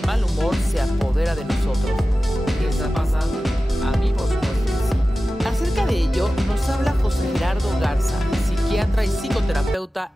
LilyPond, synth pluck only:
\new Staff \with { instrumentName = "Synth pluck" } { \time 4/4 \key g \major \tempo 4 = 123 fis'16 g16 g16 e'16 g16 g16 e'16 g16 g16 r16 g16 g16 g'16 g16 g16 a'16 | b16 b16 a'16 b16 b16 fis'16 b16 b16 e'16 b16 r16 b16 b16 b16 b16 b16 | g'16 a16 a16 fis'16 a16 a16 fis'16 a16 a16 r16 a16 a16 a'16 a16 a16 b'16 | c'16 c'16 b'16 c'16 c'16 g'16 c'16 c'16 fis'16 c'16 r16 c'16 c'16 c'16 c'16 c'16 |
fis'16 g16 g16 e'16 g16 g16 e'16 g16 g16 r16 g16 g16 g'16 g16 g16 a'16 | }